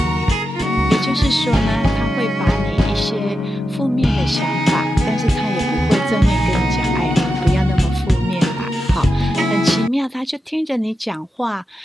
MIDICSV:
0, 0, Header, 1, 7, 480
1, 0, Start_track
1, 0, Tempo, 625000
1, 1180, Time_signature, 4, 2, 24, 8
1, 7585, End_track
2, 0, Start_track
2, 0, Title_t, "Violin section"
2, 0, Program_c, 0, 48
2, 0, Note_on_c, 0, 70, 97
2, 0, Note_on_c, 0, 82, 111
2, 909, Note_off_c, 0, 82, 0
2, 910, Note_off_c, 0, 70, 0
2, 1178, Note_on_c, 0, 80, 92
2, 1179, Note_on_c, 0, 68, 90
2, 1345, Note_off_c, 0, 68, 0
2, 1345, Note_off_c, 0, 80, 0
2, 1413, Note_on_c, 0, 68, 99
2, 1413, Note_on_c, 0, 80, 96
2, 1582, Note_off_c, 0, 68, 0
2, 1582, Note_off_c, 0, 80, 0
2, 1901, Note_on_c, 0, 80, 90
2, 1904, Note_on_c, 0, 68, 89
2, 2067, Note_off_c, 0, 80, 0
2, 2068, Note_off_c, 0, 68, 0
2, 2138, Note_on_c, 0, 80, 93
2, 2140, Note_on_c, 0, 68, 92
2, 2305, Note_off_c, 0, 80, 0
2, 2306, Note_off_c, 0, 68, 0
2, 3103, Note_on_c, 0, 68, 78
2, 3103, Note_on_c, 0, 80, 89
2, 4990, Note_off_c, 0, 68, 0
2, 4990, Note_off_c, 0, 80, 0
2, 5016, Note_on_c, 0, 66, 76
2, 5020, Note_on_c, 0, 78, 91
2, 6193, Note_off_c, 0, 66, 0
2, 6195, Note_off_c, 0, 78, 0
2, 6220, Note_on_c, 0, 70, 73
2, 6222, Note_on_c, 0, 82, 78
2, 6925, Note_off_c, 0, 70, 0
2, 6926, Note_off_c, 0, 82, 0
2, 6941, Note_on_c, 0, 80, 81
2, 6943, Note_on_c, 0, 68, 74
2, 7585, Note_off_c, 0, 68, 0
2, 7585, Note_off_c, 0, 80, 0
2, 7585, End_track
3, 0, Start_track
3, 0, Title_t, "Cello"
3, 0, Program_c, 1, 42
3, 0, Note_on_c, 1, 66, 98
3, 227, Note_off_c, 1, 66, 0
3, 237, Note_on_c, 1, 68, 96
3, 319, Note_off_c, 1, 68, 0
3, 420, Note_on_c, 1, 65, 74
3, 474, Note_on_c, 1, 66, 107
3, 486, Note_off_c, 1, 65, 0
3, 897, Note_off_c, 1, 66, 0
3, 903, Note_on_c, 1, 62, 59
3, 955, Note_on_c, 1, 63, 89
3, 966, Note_off_c, 1, 62, 0
3, 1192, Note_on_c, 1, 61, 101
3, 1203, Note_off_c, 1, 63, 0
3, 2625, Note_off_c, 1, 61, 0
3, 3352, Note_on_c, 1, 63, 102
3, 3795, Note_off_c, 1, 63, 0
3, 3840, Note_on_c, 1, 59, 85
3, 4054, Note_off_c, 1, 59, 0
3, 4084, Note_on_c, 1, 59, 100
3, 4561, Note_on_c, 1, 61, 97
3, 4573, Note_off_c, 1, 59, 0
3, 4790, Note_off_c, 1, 61, 0
3, 4804, Note_on_c, 1, 63, 99
3, 5720, Note_off_c, 1, 63, 0
3, 7202, Note_on_c, 1, 64, 113
3, 7585, Note_off_c, 1, 64, 0
3, 7585, End_track
4, 0, Start_track
4, 0, Title_t, "Tine electric piano"
4, 0, Program_c, 2, 4
4, 0, Control_c, 2, 64, 127
4, 0, Note_on_c, 2, 49, 91
4, 0, Note_on_c, 2, 54, 82
4, 0, Note_on_c, 2, 58, 76
4, 0, Note_on_c, 2, 63, 100
4, 454, Note_off_c, 2, 49, 0
4, 454, Note_on_c, 2, 49, 74
4, 460, Note_off_c, 2, 54, 0
4, 460, Note_on_c, 2, 54, 60
4, 464, Note_off_c, 2, 58, 0
4, 464, Note_on_c, 2, 58, 64
4, 471, Note_off_c, 2, 63, 0
4, 471, Note_on_c, 2, 63, 80
4, 1049, Note_off_c, 2, 49, 0
4, 1052, Note_off_c, 2, 54, 0
4, 1054, Note_off_c, 2, 58, 0
4, 1058, Note_off_c, 2, 63, 0
4, 1174, Note_on_c, 2, 54, 88
4, 1180, Note_on_c, 2, 56, 84
4, 1186, Note_on_c, 2, 63, 93
4, 1189, Control_c, 2, 64, 0
4, 1221, Note_on_c, 2, 49, 83
4, 1328, Control_c, 2, 64, 127
4, 1343, Note_off_c, 2, 54, 0
4, 1346, Note_off_c, 2, 56, 0
4, 1349, Note_off_c, 2, 63, 0
4, 1370, Note_off_c, 2, 49, 0
4, 1415, Note_on_c, 2, 54, 105
4, 1420, Note_on_c, 2, 56, 100
4, 1425, Note_on_c, 2, 63, 107
4, 1461, Note_on_c, 2, 49, 106
4, 1584, Note_off_c, 2, 54, 0
4, 1586, Note_off_c, 2, 56, 0
4, 1589, Note_off_c, 2, 63, 0
4, 1610, Note_off_c, 2, 49, 0
4, 1895, Note_on_c, 2, 49, 92
4, 1897, Note_on_c, 2, 54, 95
4, 1903, Note_on_c, 2, 56, 95
4, 1908, Note_on_c, 2, 63, 90
4, 2063, Note_off_c, 2, 49, 0
4, 2065, Note_off_c, 2, 54, 0
4, 2068, Note_off_c, 2, 56, 0
4, 2071, Note_off_c, 2, 63, 0
4, 2132, Note_on_c, 2, 49, 87
4, 2138, Note_on_c, 2, 54, 94
4, 2143, Note_on_c, 2, 56, 103
4, 2147, Note_on_c, 2, 63, 102
4, 2302, Note_off_c, 2, 49, 0
4, 2305, Note_off_c, 2, 54, 0
4, 2308, Note_off_c, 2, 56, 0
4, 2310, Note_off_c, 2, 63, 0
4, 3091, Note_on_c, 2, 49, 71
4, 3096, Note_on_c, 2, 52, 72
4, 3101, Note_on_c, 2, 59, 66
4, 3106, Note_on_c, 2, 63, 81
4, 3111, Control_c, 2, 64, 0
4, 3224, Control_c, 2, 64, 127
4, 3294, Note_off_c, 2, 49, 0
4, 3296, Note_off_c, 2, 52, 0
4, 3298, Note_off_c, 2, 59, 0
4, 3301, Note_off_c, 2, 63, 0
4, 3336, Note_on_c, 2, 49, 72
4, 3341, Note_on_c, 2, 52, 70
4, 3348, Note_on_c, 2, 59, 68
4, 3351, Note_on_c, 2, 63, 81
4, 4121, Note_off_c, 2, 49, 0
4, 4124, Note_off_c, 2, 52, 0
4, 4127, Note_off_c, 2, 59, 0
4, 4129, Note_off_c, 2, 63, 0
4, 5016, Note_on_c, 2, 49, 65
4, 5019, Note_on_c, 2, 58, 61
4, 5026, Note_on_c, 2, 59, 58
4, 5028, Note_on_c, 2, 63, 73
4, 5030, Control_c, 2, 64, 0
4, 5147, Control_c, 2, 64, 127
4, 5216, Note_off_c, 2, 49, 0
4, 5217, Note_off_c, 2, 58, 0
4, 5221, Note_off_c, 2, 59, 0
4, 5222, Note_off_c, 2, 63, 0
4, 5259, Note_on_c, 2, 49, 79
4, 5263, Note_on_c, 2, 58, 63
4, 5266, Note_on_c, 2, 59, 71
4, 5275, Note_on_c, 2, 65, 65
4, 5321, Note_off_c, 2, 65, 0
4, 5323, Note_on_c, 2, 66, 82
4, 6042, Note_off_c, 2, 49, 0
4, 6045, Note_off_c, 2, 58, 0
4, 6046, Note_off_c, 2, 59, 0
4, 6075, Note_off_c, 2, 66, 0
4, 6930, Note_on_c, 2, 49, 75
4, 6936, Note_on_c, 2, 54, 68
4, 6940, Note_on_c, 2, 59, 75
4, 6948, Note_on_c, 2, 64, 90
4, 6950, Control_c, 2, 64, 0
4, 7092, Control_c, 2, 64, 127
4, 7133, Note_off_c, 2, 49, 0
4, 7136, Note_off_c, 2, 54, 0
4, 7138, Note_off_c, 2, 59, 0
4, 7142, Note_off_c, 2, 64, 0
4, 7171, Note_on_c, 2, 49, 70
4, 7178, Note_on_c, 2, 54, 71
4, 7182, Note_on_c, 2, 58, 54
4, 7187, Note_on_c, 2, 64, 90
4, 7231, Note_on_c, 2, 59, 70
4, 7234, Note_off_c, 2, 58, 0
4, 7585, Note_off_c, 2, 49, 0
4, 7585, Note_off_c, 2, 54, 0
4, 7585, Note_off_c, 2, 59, 0
4, 7585, Note_off_c, 2, 64, 0
4, 7585, End_track
5, 0, Start_track
5, 0, Title_t, "Fingered electric bass"
5, 0, Program_c, 3, 33
5, 0, Note_on_c, 3, 39, 84
5, 164, Note_off_c, 3, 39, 0
5, 595, Note_on_c, 3, 37, 76
5, 677, Note_off_c, 3, 37, 0
5, 1179, Note_on_c, 3, 32, 94
5, 1346, Note_off_c, 3, 32, 0
5, 1420, Note_on_c, 3, 32, 108
5, 1586, Note_off_c, 3, 32, 0
5, 1902, Note_on_c, 3, 32, 97
5, 2067, Note_off_c, 3, 32, 0
5, 2141, Note_on_c, 3, 32, 100
5, 2307, Note_off_c, 3, 32, 0
5, 3101, Note_on_c, 3, 37, 101
5, 3285, Note_off_c, 3, 37, 0
5, 4436, Note_on_c, 3, 39, 74
5, 4518, Note_off_c, 3, 39, 0
5, 4782, Note_on_c, 3, 34, 91
5, 5026, Note_off_c, 3, 34, 0
5, 5026, Note_on_c, 3, 35, 103
5, 5712, Note_off_c, 3, 35, 0
5, 5740, Note_on_c, 3, 37, 87
5, 5924, Note_off_c, 3, 37, 0
5, 5980, Note_on_c, 3, 37, 100
5, 6165, Note_off_c, 3, 37, 0
5, 6223, Note_on_c, 3, 34, 92
5, 6321, Note_off_c, 3, 34, 0
5, 6944, Note_on_c, 3, 30, 104
5, 7127, Note_off_c, 3, 30, 0
5, 7585, End_track
6, 0, Start_track
6, 0, Title_t, "Muted fingered electric bass strokes"
6, 461, Note_on_c, 9, 29, 42
6, 538, Note_off_c, 9, 29, 0
6, 4306, Note_on_c, 9, 29, 42
6, 4383, Note_off_c, 9, 29, 0
6, 7585, End_track
7, 0, Start_track
7, 0, Title_t, "Drums"
7, 217, Note_on_c, 9, 36, 88
7, 226, Note_on_c, 9, 42, 82
7, 293, Note_off_c, 9, 36, 0
7, 303, Note_off_c, 9, 42, 0
7, 457, Note_on_c, 9, 42, 76
7, 459, Note_on_c, 9, 62, 30
7, 459, Note_on_c, 9, 63, 61
7, 534, Note_off_c, 9, 42, 0
7, 536, Note_off_c, 9, 62, 0
7, 536, Note_off_c, 9, 63, 0
7, 692, Note_on_c, 9, 62, 31
7, 700, Note_on_c, 9, 42, 79
7, 704, Note_on_c, 9, 38, 107
7, 769, Note_off_c, 9, 62, 0
7, 777, Note_off_c, 9, 42, 0
7, 781, Note_off_c, 9, 38, 0
7, 831, Note_on_c, 9, 63, 68
7, 907, Note_off_c, 9, 63, 0
7, 936, Note_on_c, 9, 36, 92
7, 936, Note_on_c, 9, 46, 68
7, 936, Note_on_c, 9, 62, 34
7, 1012, Note_off_c, 9, 62, 0
7, 1013, Note_off_c, 9, 36, 0
7, 1013, Note_off_c, 9, 46, 0
7, 1065, Note_on_c, 9, 64, 70
7, 1142, Note_off_c, 9, 64, 0
7, 1178, Note_on_c, 9, 36, 106
7, 1178, Note_on_c, 9, 49, 79
7, 1189, Note_on_c, 9, 38, 90
7, 1254, Note_off_c, 9, 36, 0
7, 1255, Note_off_c, 9, 49, 0
7, 1266, Note_off_c, 9, 38, 0
7, 1418, Note_on_c, 9, 36, 99
7, 1428, Note_on_c, 9, 38, 96
7, 1495, Note_off_c, 9, 36, 0
7, 1505, Note_off_c, 9, 38, 0
7, 1897, Note_on_c, 9, 36, 99
7, 1908, Note_on_c, 9, 38, 99
7, 1974, Note_off_c, 9, 36, 0
7, 1985, Note_off_c, 9, 38, 0
7, 2137, Note_on_c, 9, 36, 107
7, 2137, Note_on_c, 9, 49, 73
7, 2147, Note_on_c, 9, 38, 106
7, 2214, Note_off_c, 9, 36, 0
7, 2214, Note_off_c, 9, 49, 0
7, 2224, Note_off_c, 9, 38, 0
7, 3098, Note_on_c, 9, 49, 94
7, 3099, Note_on_c, 9, 36, 109
7, 3175, Note_off_c, 9, 49, 0
7, 3176, Note_off_c, 9, 36, 0
7, 3224, Note_on_c, 9, 63, 63
7, 3301, Note_off_c, 9, 63, 0
7, 3336, Note_on_c, 9, 42, 69
7, 3340, Note_on_c, 9, 62, 29
7, 3413, Note_off_c, 9, 42, 0
7, 3417, Note_off_c, 9, 62, 0
7, 3582, Note_on_c, 9, 42, 100
7, 3582, Note_on_c, 9, 62, 30
7, 3590, Note_on_c, 9, 38, 113
7, 3659, Note_off_c, 9, 42, 0
7, 3659, Note_off_c, 9, 62, 0
7, 3667, Note_off_c, 9, 38, 0
7, 3818, Note_on_c, 9, 36, 82
7, 3819, Note_on_c, 9, 62, 36
7, 3819, Note_on_c, 9, 64, 74
7, 3821, Note_on_c, 9, 42, 69
7, 3895, Note_off_c, 9, 36, 0
7, 3896, Note_off_c, 9, 62, 0
7, 3896, Note_off_c, 9, 64, 0
7, 3897, Note_off_c, 9, 42, 0
7, 4058, Note_on_c, 9, 36, 96
7, 4060, Note_on_c, 9, 62, 29
7, 4064, Note_on_c, 9, 42, 84
7, 4134, Note_off_c, 9, 36, 0
7, 4137, Note_off_c, 9, 62, 0
7, 4141, Note_off_c, 9, 42, 0
7, 4295, Note_on_c, 9, 42, 75
7, 4302, Note_on_c, 9, 63, 67
7, 4372, Note_off_c, 9, 42, 0
7, 4379, Note_off_c, 9, 63, 0
7, 4535, Note_on_c, 9, 62, 36
7, 4541, Note_on_c, 9, 42, 90
7, 4545, Note_on_c, 9, 38, 99
7, 4612, Note_off_c, 9, 62, 0
7, 4617, Note_off_c, 9, 42, 0
7, 4622, Note_off_c, 9, 38, 0
7, 4673, Note_on_c, 9, 63, 66
7, 4750, Note_off_c, 9, 63, 0
7, 4776, Note_on_c, 9, 46, 72
7, 4776, Note_on_c, 9, 62, 37
7, 4777, Note_on_c, 9, 36, 89
7, 4853, Note_off_c, 9, 46, 0
7, 4853, Note_off_c, 9, 62, 0
7, 4854, Note_off_c, 9, 36, 0
7, 4906, Note_on_c, 9, 64, 78
7, 4983, Note_off_c, 9, 64, 0
7, 5015, Note_on_c, 9, 42, 87
7, 5017, Note_on_c, 9, 62, 26
7, 5092, Note_off_c, 9, 42, 0
7, 5094, Note_off_c, 9, 62, 0
7, 5145, Note_on_c, 9, 63, 69
7, 5221, Note_off_c, 9, 63, 0
7, 5254, Note_on_c, 9, 42, 76
7, 5331, Note_off_c, 9, 42, 0
7, 5498, Note_on_c, 9, 42, 100
7, 5506, Note_on_c, 9, 38, 106
7, 5575, Note_off_c, 9, 42, 0
7, 5583, Note_off_c, 9, 38, 0
7, 5638, Note_on_c, 9, 38, 37
7, 5715, Note_off_c, 9, 38, 0
7, 5737, Note_on_c, 9, 36, 86
7, 5737, Note_on_c, 9, 64, 73
7, 5740, Note_on_c, 9, 42, 69
7, 5813, Note_off_c, 9, 36, 0
7, 5813, Note_off_c, 9, 64, 0
7, 5816, Note_off_c, 9, 42, 0
7, 5977, Note_on_c, 9, 36, 89
7, 5985, Note_on_c, 9, 42, 84
7, 6054, Note_off_c, 9, 36, 0
7, 6062, Note_off_c, 9, 42, 0
7, 6218, Note_on_c, 9, 42, 75
7, 6219, Note_on_c, 9, 36, 111
7, 6219, Note_on_c, 9, 63, 70
7, 6295, Note_off_c, 9, 36, 0
7, 6295, Note_off_c, 9, 42, 0
7, 6296, Note_off_c, 9, 63, 0
7, 6452, Note_on_c, 9, 62, 34
7, 6461, Note_on_c, 9, 42, 94
7, 6466, Note_on_c, 9, 38, 103
7, 6529, Note_off_c, 9, 62, 0
7, 6538, Note_off_c, 9, 42, 0
7, 6543, Note_off_c, 9, 38, 0
7, 6592, Note_on_c, 9, 63, 64
7, 6669, Note_off_c, 9, 63, 0
7, 6698, Note_on_c, 9, 46, 73
7, 6775, Note_off_c, 9, 46, 0
7, 6826, Note_on_c, 9, 64, 75
7, 6830, Note_on_c, 9, 36, 98
7, 6903, Note_off_c, 9, 64, 0
7, 6907, Note_off_c, 9, 36, 0
7, 6939, Note_on_c, 9, 42, 91
7, 6940, Note_on_c, 9, 36, 113
7, 6940, Note_on_c, 9, 62, 25
7, 7015, Note_off_c, 9, 42, 0
7, 7017, Note_off_c, 9, 36, 0
7, 7017, Note_off_c, 9, 62, 0
7, 7069, Note_on_c, 9, 63, 69
7, 7146, Note_off_c, 9, 63, 0
7, 7178, Note_on_c, 9, 42, 70
7, 7255, Note_off_c, 9, 42, 0
7, 7424, Note_on_c, 9, 42, 107
7, 7432, Note_on_c, 9, 38, 105
7, 7501, Note_off_c, 9, 42, 0
7, 7508, Note_off_c, 9, 38, 0
7, 7585, End_track
0, 0, End_of_file